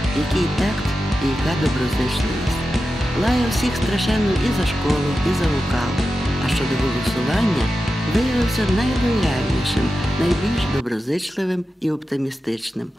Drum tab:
CC |xxxxxxxx|xxxxxxxx|xxxxxxxx|xxxxxxxx|
SD |--o---o-|--o---o-|--o---o-|--o---o-|
BD |oooooooo|oooooooo|oooooooo|oooooooo|

CC |xxxxxxxx|
SD |--o---o-|
BD |oooooooo|